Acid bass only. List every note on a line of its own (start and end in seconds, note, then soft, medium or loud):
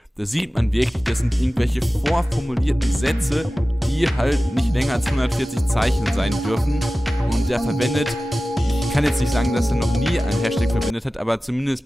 0.57 0.64 A#2 medium
0.82 0.89 A#2 medium
1.20 1.30 A#2 medium
1.32 1.46 A#1 medium
1.45 1.49 A#2 loud
1.57 1.71 A#3 medium
1.70 1.80 A#2 medium
1.82 1.89 A#2 medium
1.95 1.99 G#2 medium
2.07 2.14 A#2 medium
2.32 2.39 A#2 loud
2.70 2.80 A#2 medium
2.82 2.96 A#1 medium
2.95 2.99 A#2 loud
3.07 3.21 A#3 medium
3.20 3.30 A#2 medium
3.32 3.39 A#2 medium
3.45 3.49 G#2 medium
3.57 3.64 A#2 medium
3.82 3.89 A#2 medium
4.20 4.30 A#2 medium
4.32 4.46 A#1 medium
4.45 4.49 A#2 loud
4.57 4.71 A#3 medium
4.70 4.80 A#2 medium
4.82 4.89 A#2 medium
4.95 4.99 G#2 medium
5.07 5.14 A#2 medium
5.32 5.39 A#2 medium
5.70 5.80 A#2 medium
5.82 5.96 A#1 medium
5.95 5.99 A#2 loud
6.07 6.21 A#3 medium
6.20 6.30 A#2 medium
6.32 6.39 A#2 medium
6.45 6.49 G#2 medium
6.57 6.64 A#2 medium
6.82 6.89 A#2 loud
7.20 7.30 A#2 medium
7.32 7.46 A#1 medium
7.45 7.49 A#2 loud
7.57 7.71 A#3 medium
7.70 7.80 A#2 medium
7.82 7.89 A#2 medium
7.95 7.99 G#2 medium
8.07 8.14 A#2 medium
8.32 8.39 A#2 loud
8.57 8.64 A#2 medium
8.82 8.89 A#2 loud
9.20 9.30 A#2 medium
9.32 9.46 A#1 medium
9.45 9.49 A#2 loud
9.57 9.71 A#3 medium
9.70 9.80 A#2 medium
9.82 9.89 A#2 medium
9.95 9.99 G#2 medium
10.07 10.14 A#2 medium
10.32 10.39 A#2 loud
10.70 10.80 A#2 medium
10.82 10.90 A#1 medium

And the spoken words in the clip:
da sieht man wirklich, das sind irgendwelche vorformulierten Sätze, die halt nicht länger als 140 Zeichen sein dürfen. Und der verwendet ich kann jetzt nicht sagen, dass er noch nie einen Hashtag verwendet hat, aber zumindest